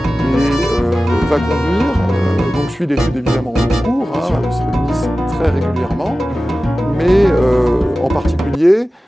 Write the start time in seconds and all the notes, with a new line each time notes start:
Already playing: C#3 C#4 D#4
0.04 A#1 A#4 C#5, cowbell, high conga, low timbale, low agogo, claves
0.19 D3 D4 F4, cowbell, high conga, low agogo
0.34 A#2 A#3 A#4 D5, cowbell, high conga
0.48 D3 D4 F4 A#4 D5, high conga, low agogo
0.63 cowbell, high conga, low agogo, claves
0.77 F2 D3 D4 F4, high conga
0.92 F4 G#4, cowbell, high conga, low agogo
1.07 A#2 A#3 F#4 A#4, high conga, low agogo, claves
1.21 D#2 D3 D4 F4, cowbell, high conga, low timbale
1.36 A#2 A#3 F#4 A#4, high conga, low agogo
1.51 cowbell, high conga, low agogo, claves
1.66 C#3 C#4 D#4, high conga
1.80 cowbell, high conga, low agogo, claves
1.95 F#2 A#2 A#3 A#4, high conga
2.09 A#4 C#5, cowbell, high conga, low agogo
2.25 C#3 C#4 D#4, high conga
2.38 A#1 A#4 C#5, cowbell, high conga, low timbale, low agogo, claves
2.53 D3 D4 F4 A#4 D5, cowbell, high conga, low agogo
2.97 A#1 A#3 D4 F4 G#4 A#4 D5, cowbell, low conga, high timbale, claves
3.26 A#1 A#3 D4 F4 G#4 A#4 D5, cowbell, low conga, high timbale, claves
3.55 A#1 A#3 D4 F4 G#4 A#4 D5, cowbell, low conga, high timbale, claves
3.70 A#1 A#3 D4 F4 G#4 A#4 D5, cowbell, low conga, high timbale, claves
3.84 cowbell, high conga, low agogo
4.00 C#3 C#4 D#4, high conga
4.14 cowbell, high conga, low agogo
4.29 A#1 A#2 A#3 A#4, high conga
4.43 F#4, cowbell, high conga, low agogo
4.59 C#3 C#4 D#4, high conga
4.73 A#1, cowbell, high conga, low timbale, low agogo
4.88 D3 D4 D#4 F4, cowbell, high conga, low agogo
5.03 A#2 A#3 D4 A#4, cowbell, high conga
5.17 D3 B3 D4 F4, high conga, low agogo
5.32 A#3, cowbell, high conga, low agogo
5.46 F2 D3 A3 D4 F4, high conga
5.61 G#3, cowbell, high conga, low agogo
5.76 D3 D4 F4, high conga, low agogo
5.90 D#2, cowbell, high conga
6.05 A#2 A#3 A#4, high conga, low agogo
6.20 C#4, cowbell, high conga, low agogo
6.35 C#3 F3 C#4 D#4, high conga
6.49 A#3, cowbell, high conga, low agogo
6.63 A#1 A#2 A#3 C#4 A#4, high conga
6.78 D#4, cowbell, high conga, low agogo
6.93 C#3 F#3 C#4 D#4, high conga
7.07 A#1 A#3, cowbell, high conga, low timbale, low agogo
7.22 D3 C#4 D4 F4, cowbell, high conga, low agogo
7.37 A#2 A#3 D4 A#4, cowbell, high conga
7.52 D3 D4 F4, high conga, low agogo
7.66 cowbell, high conga, low agogo
7.81 F2 D3 D4 F4, high conga
7.96 cowbell, high conga, low agogo
8.10 F2 D3 D4 F4, high bongo, high conga, high timbale, low agogo
8.25 D#2, cowbell, high bongo, high conga, high timbale
8.39 A#2 A#3 A#4, low bongo, high conga, low timbale, low agogo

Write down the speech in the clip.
et euh, va conduire, euh, donc suit l'étude évidemment au long cours, hein, ils se réunissent très régulièrement, mhm. mais en particulier